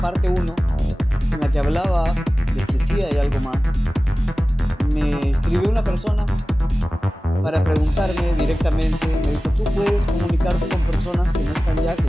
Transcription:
0.05 closed hi-hat
0.15 acid bass E2, kick, closed hi-hat
0.26 808-style bass E1, acid bass E2, closed hi-hat
0.36 808-style bass E1, acid bass E2, open hi-hat
0.48 closed hi-hat
0.57 acid bass E2, kick, closed hi-hat
0.69 808-style bass E1, acid bass D2, closed hi-hat
0.79 808-style bass E1, open hi-hat
0.90 acid bass A2, closed hi-hat
1.00 acid bass E2, kick, closed hi-hat
1.11 808-style bass E1, acid bass G2, closed hi-hat
1.21 808-style bass E1, open hi-hat
1.32 acid bass E3, closed hi-hat
1.42 acid bass E3, kick, closed hi-hat
1.53 808-style bass E1, closed hi-hat
1.63 808-style bass E1, acid bass E2, open hi-hat
1.74 acid bass E2, closed hi-hat
1.84 acid bass G2, kick, closed hi-hat
1.95 808-style bass E1, closed hi-hat
2.05 808-style bass E1, acid bass E3, open hi-hat
2.16 acid bass E3, closed hi-hat
2.27 kick, closed hi-hat
2.38 808-style bass E1, acid bass E2, closed hi-hat
2.47 808-style bass E1, acid bass E2, open hi-hat
2.58 acid bass G2, closed hi-hat
2.69 kick, closed hi-hat
2.80 808-style bass E1, acid bass E3, closed hi-hat
2.90 808-style bass E1, acid bass E3, open hi-hat
3.01 closed hi-hat
3.11 acid bass E2, kick, closed hi-hat
3.22 808-style bass E1, acid bass E2, closed hi-hat
3.32 808-style bass E1, acid bass G2, open hi-hat
3.43 closed hi-hat
3.53 acid bass E3, kick, closed hi-hat
3.64 808-style bass E1, acid bass E3, closed hi-hat
3.74 808-style bass E1, open hi-hat
3.85 acid bass E2, closed hi-hat
3.95 acid bass E2, kick, closed hi-hat
4.07 808-style bass E1, acid bass G2, closed hi-hat
4.17 808-style bass E1, open hi-hat
4.28 acid bass E3, closed hi-hat
4.38 acid bass E3, kick, closed hi-hat
4.49 808-style bass E1, closed hi-hat
4.59 808-style bass E1, acid bass E2, open hi-hat
4.70 acid bass E2, closed hi-hat
4.80 acid bass G2, kick, closed hi-hat
4.91 808-style bass E1, closed hi-hat
5.01 808-style bass E1, acid bass E3, open hi-hat
5.12 acid bass E3, closed hi-hat
5.22 kick, closed hi-hat
5.33 808-style bass E1, acid bass E2, closed hi-hat
5.43 808-style bass E1, acid bass E2, open hi-hat
5.54 acid bass G2, closed hi-hat
5.65 kick, closed hi-hat
5.75 808-style bass E1, acid bass E3, closed hi-hat
5.86 808-style bass E1, acid bass E3, open hi-hat
5.97 closed hi-hat
6.07 acid bass E2, kick, closed hi-hat
6.18 808-style bass E1, acid bass E2, closed hi-hat
6.28 808-style bass E1, acid bass G2, open hi-hat
6.39 closed hi-hat
6.49 acid bass E3, kick, closed hi-hat
6.60 808-style bass E1, acid bass E3, closed hi-hat
6.70 808-style bass E1, open hi-hat
6.81 acid bass E2, closed hi-hat
6.91 acid bass E2
7.03 acid bass G2
7.24 acid bass E2
7.34 acid bass G2
7.45 acid bass G3
7.55 acid bass F#2
7.66 acid bass E2
7.76 kick, closed hi-hat, crash, sub drop
7.87 808-style bass E1, acid bass E2, closed hi-hat
7.97 808-style bass E1, acid bass G2, synth stab G3 B3 E4, open hi-hat, ride
8.08 closed hi-hat
8.18 acid bass E3, kick, clap, closed hi-hat
8.29 808-style bass E1, acid bass E3, closed hi-hat
8.39 808-style bass E1, synth stab G3 B3 E4, open hi-hat, ride
8.50 acid bass E2, closed hi-hat
8.60 acid bass E2, kick, closed hi-hat
8.71 808-style bass E1, acid bass G2, closed hi-hat
8.81 808-style bass E1, open hi-hat, ride
8.93 acid bass E3, closed hi-hat
9.03 acid bass E3, kick, clap, closed hi-hat
9.14 808-style bass E1, synth stab G3 B3 E4, closed hi-hat
9.24 808-style bass E1, acid bass E2, open hi-hat, ride
9.35 acid bass E2, closed hi-hat
9.45 acid bass G2, kick, closed hi-hat
9.56 808-style bass E1, closed hi-hat
9.66 808-style bass E1, acid bass E3, synth stab G3 B3 E4, open hi-hat, ride
9.77 acid bass E3, closed hi-hat
9.87 kick, clap, closed hi-hat
9.98 808-style bass E1, acid bass E2, closed hi-hat
10.08 808-style bass E1, acid bass E2, synth stab G3 B3 E4, open hi-hat, ride
10.19 acid bass G2, closed hi-hat
10.29 kick, closed hi-hat
10.40 808-style bass E1, acid bass E3, synth stab G3 B3 E4, closed hi-hat
10.50 808-style bass E1, acid bass E3, open hi-hat, ride
10.61 synth stab G3 B3 E4, closed hi-hat
10.72 acid bass E2, kick, clap, closed hi-hat
10.83 808-style bass E1, acid bass E2, closed hi-hat
10.93 808-style bass E1, acid bass G2, open hi-hat, ride
11.04 closed hi-hat
11.14 acid bass E3, kick, closed hi-hat
11.25 808-style bass E1, acid bass E3, closed hi-hat
11.35 808-style bass E1, synth stab G3 B3 E4, open hi-hat, ride
11.46 acid bass E2, closed hi-hat
11.56 kick, clap, closed hi-hat
11.67 808-style bass E1, acid bass G2, closed hi-hat
11.77 808-style bass E1, synth stab G3 B3 E4, open hi-hat, ride
11.88 acid bass E3, closed hi-hat
11.98 acid bass E3, kick, closed hi-hat

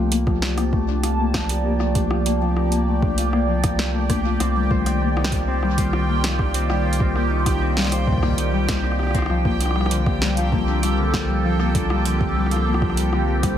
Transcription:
Already playing: analog synth bass C2, analog synth pad F3 C4 G4, harp A3 D4 F4, synth texture G4 G5
0.08 harp A#3, analog synth pad D5 A5, closed hi-hat
0.27 harp F3, kick, cross-stick
0.42 snare
0.57 harp A#3, cross-stick, closed hi-hat
0.73 harp A3, kick
0.88 harp D4
1.03 harp F4, cross-stick, closed hi-hat
1.19 harp A#3
1.34 harp F3, kick, cross-stick, snare
1.49 harp A#4, closed hi-hat
1.65 harp A#3
1.80 harp A3, cross-stick
1.95 harp D4, kick, closed hi-hat
2.11 harp F4, cross-stick
2.26 harp A#3, closed hi-hat
2.41 harp F3
2.57 harp A#4, cross-stick
2.72 harp A#3, closed hi-hat
2.87 harp A3
3.02 harp D4, kick
3.18 harp F4, closed hi-hat
3.33 harp A#3, cross-stick
3.48 harp F3
3.63 harp A#4, kick, cross-stick, closed hi-hat
3.79 harp A#3, snare
3.94 harp A3
4.09 harp D4, kick, cross-stick, closed hi-hat
4.25 harp F4
4.40 analog synth bass C2, analog synth pad D#3, harp C4, cross-stick, closed hi-hat
4.55 harp G3
4.71 analog synth pad F4, harp C5, kick
4.86 harp C4, cross-stick, closed hi-hat
5.01 harp A#3
5.17 harp D#4, cross-stick
5.24 snare
5.32 harp G4, kick, closed hi-hat
5.47 harp C4
5.63 harp G3, cross-stick
5.78 harp C5, kick, closed hi-hat
5.93 harp C4, cross-stick
6.08 harp A#3
6.24 harp D#4, snare, closed hi-hat
6.39 harp G4, kick, cross-stick
6.54 harp C4, closed hi-hat
6.70 harp G3, cross-stick
6.85 harp C5
6.93 closed hi-hat
7.00 harp C4, kick
7.16 harp A#3, cross-stick
7.31 harp D#4
7.46 harp G4, kick, cross-stick, closed hi-hat
7.62 harp C4
7.77 harp G3, snare
7.79 snare
7.82 snare
7.84 snare
7.87 snare
7.90 harp C5, cross-stick, snare, closed hi-hat
8.07 harp C4, kick
8.13 kick
8.18 kick
8.23 harp A#3, kick, cross-stick
8.28 kick
8.33 kick
8.38 harp D#4, closed hi-hat
8.53 harp G3
8.68 harp G4, kick, cross-stick, snare, closed hi-hat
8.76 cross-stick
8.84 harp C4, cross-stick
8.92 cross-stick
8.99 harp G4, cross-stick
9.03 cross-stick
9.07 cross-stick
9.11 harp C4, kick, cross-stick, closed hi-hat
9.18 cross-stick
9.22 cross-stick
9.26 analog synth bass C2, analog synth pad F3, harp F3, cross-stick
9.30 cross-stick
9.34 analog synth pad A#3
9.45 harp A#3, kick
9.60 harp D4, cross-stick, closed hi-hat
9.66 analog synth pad C4, cross-stick
9.71 cross-stick
9.76 harp G3, cross-stick
9.81 analog synth pad G4, cross-stick
9.86 cross-stick
9.91 harp D3, closed hi-hat
10.06 harp G4, kick, cross-stick
10.16 analog synth pad A4
10.22 harp G3, snare
10.37 harp F3, closed hi-hat
10.52 harp A#3, kick
10.68 harp D4
10.83 harp G3, cross-stick, closed hi-hat
10.98 harp D3
11.14 harp G4, kick, cross-stick, snare
11.29 harp G3
11.44 harp F3
11.60 harp A#3, cross-stick
11.75 harp D4, kick, closed hi-hat
11.90 harp G3, cross-stick
12.05 harp D3, closed hi-hat
12.21 harp G4, kick
12.36 harp G3, cross-stick
12.46 cross-stick
12.51 harp F3, closed hi-hat
12.57 cross-stick
12.67 harp A#3
12.74 cross-stick
12.82 harp D4, kick, cross-stick
12.90 cross-stick
12.97 harp G3, closed hi-hat
13.12 harp D3, cross-stick
13.28 harp G4
13.43 harp G3, kick, cross-stick, closed hi-hat

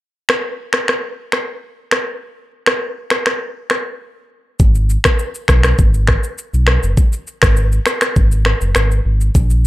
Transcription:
0.29 finger snap, cross-stick
0.73 finger snap, cross-stick
0.88 finger snap, cross-stick
1.32 finger snap, cross-stick
1.91 finger snap, cross-stick
2.66 finger snap, cross-stick
3.10 finger snap, cross-stick
3.26 finger snap, cross-stick
3.70 finger snap, cross-stick
4.60 sub bass G#1, kick, shaker
4.75 shaker
4.90 shaker
5.04 finger snap, kick, cross-stick, shaker
5.19 shaker
5.35 shaker
5.48 sub bass B1, finger snap, kick, cross-stick, shaker
5.63 finger snap, cross-stick, shaker
5.79 sub bass G#1, kick, shaker
5.94 shaker
6.07 finger snap, kick, cross-stick
6.24 shaker
6.38 shaker
6.54 sub bass B1, shaker
6.67 finger snap, cross-stick
6.83 sub bass F#1, shaker
6.97 kick, shaker
7.13 shaker
7.27 shaker
7.42 sub bass G#1, finger snap, kick, cross-stick, shaker
7.57 shaker
7.72 shaker
7.86 finger snap, cross-stick, shaker
8.01 finger snap, cross-stick, shaker
8.16 sub bass G#1, kick, shaker
8.32 shaker
8.45 finger snap, cross-stick
8.61 sub bass F#1, shaker
8.75 sub bass G#1, finger snap, cross-stick, shaker
8.91 shaker
9.05 sub bass G#1
9.21 shaker
9.35 sub bass A#1, kick, shaker
9.50 shaker

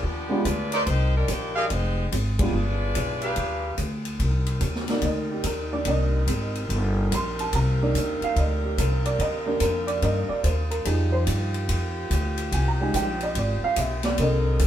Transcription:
0.03 upright bass D#2, saxophone section F3 B3 D4 G4, kick
0.29 grand piano G#3 B3 D4 F4 G4
0.45 upright bass D2, saxophone section G#3 D4 F4 B4, kick, hi-hat pedal, ride
0.72 trumpet section D#4 A#4 C5 D5, ride
0.87 upright bass C2, saxophone section A#3 D#4 G4 C5, kick, ride
1.15 saxophone section G3 D4 D#4 A#4
1.28 upright bass A#1, saxophone section D#3 A#3 D4 G4, kick, hi-hat pedal, ride
1.55 saxophone section G3 D4 D#4 A#4, trumpet section G4 G#4 D#5 F5
1.70 upright bass F1, saxophone section G#3 D#4 G4 C5, kick, ride
2.12 upright bass G#1, kick, hi-hat pedal, ride
2.39 grand piano G#3 B3 D4 F4 G4, saxophone section G#3 D4 F4 B4, kick, ride
2.53 upright bass G1
2.95 upright bass B1, kick, hi-hat pedal, ride
3.21 trumpet section G4 G#4 B4 F5, ride
3.36 upright bass D#2, kick, ride
3.78 upright bass D2, kick, hi-hat pedal, ride
4.05 ride
4.19 upright bass C2, saxophone section C3 C4 D#4 A#4, kick, ride
4.46 ride
4.61 upright bass D#2, kick, hi-hat pedal, ride
4.75 snare
4.88 grand piano A#3 D#4 D5, snare, ride
5.02 upright bass D2, grand piano D#5, kick, ride
5.32 grand piano G4
5.44 upright bass D#2, grand piano A#4, kick, hi-hat pedal, ride
5.72 grand piano D#3 A#3 D4 D5
5.85 upright bass C2, grand piano D#3 A#3 D4 D#5, kick, ride
6.27 upright bass G#1, kick, hi-hat pedal, ride
6.55 ride
6.69 upright bass G1, kick, ride
7.12 upright bass A#1, grand piano C6, kick, hi-hat pedal, ride
7.39 grand piano A5, ride
7.53 upright bass C2, saxophone section A#3, grand piano A#5, kick, ride
7.82 grand piano A#3 D4 D#4
7.94 upright bass D#2, kick, hi-hat pedal, ride
8.21 grand piano F5, muted upright bass stroke, ride
8.36 upright bass D2, grand piano D#5, kick, ride
8.64 grand piano G4
8.78 upright bass C2, grand piano A#4, kick, hi-hat pedal, ride
9.05 grand piano D5, ride
9.19 upright bass D#2, grand piano D#5, kick, ride
9.46 grand piano D#3 A#3 D4 G4
9.60 upright bass F2, grand piano A#4, kick, hi-hat pedal, ride
9.87 grand piano D5, ride
10.02 upright bass G2, grand piano D#3 A#3 D4 D#5, kick, ride
10.29 grand piano D5, muted upright bass stroke
10.44 upright bass D#2, grand piano C5, kick, hi-hat pedal, ride
10.71 grand piano A#4, ride
10.85 upright bass F2, grand piano F3 G3 D#4 G#4, saxophone section F3 G4, kick, ride
11.12 grand piano C5
11.27 upright bass G2, kick, hi-hat pedal, ride
11.54 ride
11.69 upright bass F2, kick, ride
12.10 upright bass D2, kick, hi-hat pedal, ride
12.38 ride
12.52 upright bass C2, grand piano G#5, kick, ride
12.68 grand piano A#5
12.80 grand piano G3 G#3 D#4 G#5
12.94 upright bass A#1, grand piano G5, kick, hi-hat pedal, ride
13.21 grand piano D#5, ride
13.35 upright bass G#1, grand piano D5, kick, ride
13.62 grand piano F5, muted upright bass stroke
13.76 upright bass B1, grand piano E5, kick, hi-hat pedal, ride
14.03 grand piano D5, snare, ride
14.18 upright bass C2, saxophone section C3 A#3 C4 A#4, grand piano D3 D#3 A#3 D#5, kick, ride
14.59 upright bass D2, kick, hi-hat pedal, ride

